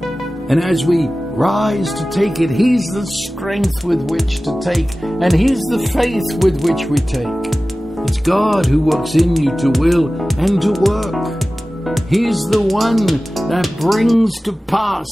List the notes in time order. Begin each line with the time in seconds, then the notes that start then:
Already playing: C#3 E3 G#3 B3 C#4 E4 B4 F#5
0.03 B4
0.20 B4
0.25 E5
1.87 G#4
3.64 E3 A3 C#4 E4 F#4, kick, closed hi-hat
3.81 closed hi-hat
3.91 A3 C#4 E4 G#4 F#5
4.09 closed hi-hat
4.19 kick, closed hi-hat
4.37 closed hi-hat
4.47 A3 C#4 E4 F#4
4.58 A4
4.75 kick, closed hi-hat
4.92 closed hi-hat
5.02 A3 C#4 E4 A4
5.30 kick, closed hi-hat
5.48 closed hi-hat
5.75 A3 C#4 E4 G#4
5.85 B3, kick, closed hi-hat
6.03 closed hi-hat
6.13 A3 C#4 E4 G#4
6.31 closed hi-hat
6.41 kick, closed hi-hat
6.59 closed hi-hat
6.62 closed hi-hat
6.64 closed hi-hat
6.67 A3 C#4 E4 F#4, closed hi-hat
6.97 kick, closed hi-hat
7.14 closed hi-hat
7.25 A3 C#4 E4 A4
7.53 kick, closed hi-hat
7.70 closed hi-hat
7.97 A3 C#4 E4 G#4
8.08 E3 C#4 G#4, kick, closed hi-hat
8.25 closed hi-hat
8.36 B3 D#4 E4 G#4 B4
8.53 closed hi-hat
8.64 kick, closed hi-hat
8.91 B3 D#4 E4 F#4, closed hi-hat
9.19 kick, closed hi-hat
9.36 closed hi-hat
9.46 B3 D#4 E4 B4 E6
9.75 kick, closed hi-hat
9.92 closed hi-hat
10.19 B3 D#4 E4 G#4
10.30 C#4, kick, closed hi-hat
10.47 closed hi-hat
10.57 B3 D#4 E4 G#4
10.75 closed hi-hat
10.86 kick, closed hi-hat
11.03 closed hi-hat
11.13 B3 D#4 E4 F#4
11.41 kick, closed hi-hat
11.58 closed hi-hat
11.86 B3 D#4 E4 B4
11.97 kick, closed hi-hat
12.14 closed hi-hat
12.25 A3 C#4 E4 G#4
12.52 A3 C#4 E4 F#4, kick, snare, closed hi-hat, tambourine
12.70 closed hi-hat, tambourine
12.80 A3 C#4 E4 G#4, tambourine
12.98 closed hi-hat, tambourine
13.08 A3, kick, snare, closed hi-hat, tambourine
13.26 closed hi-hat, tambourine
13.36 A3 C#4 E4 F#4, tambourine
13.64 kick, snare, closed hi-hat, tambourine
13.81 closed hi-hat, tambourine
13.92 A3 C#4 E4 G#4, tambourine
14.09 tambourine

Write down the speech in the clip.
And as we rise to take it, He's the strength with which to take, and He's the faith with which we take. It's God who works in you to will and to work. He's the one that brings to pass.